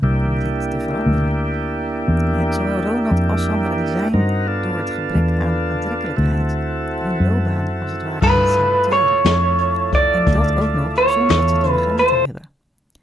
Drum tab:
CC |------------|------------|x-----------|
HH |------------|------------|-xxxxxxxxxxx|
SD |------------|------------|---o-----o--|
BD |------------|------------|o----oo-----|